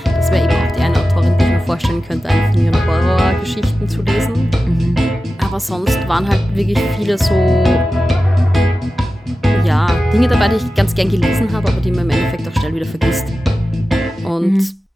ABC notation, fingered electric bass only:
X:1
M:4/4
L:1/16
Q:"Swing 16ths" 1/4=67
K:E
V:1 name="Fingered electric bass" clef=bass
E,,,3 E,,, F,,,3 z3 G,,,2 E,,,3 z | A,,,3 A,,, B,,,3 z3 =C,,2 A,,,3 z | E,,,3 E,,, F,,,3 z3 G,,,2 E,,,3 z | A,,,3 A,,, B,,,3 z3 =C,,2 A,,,2 z2 |]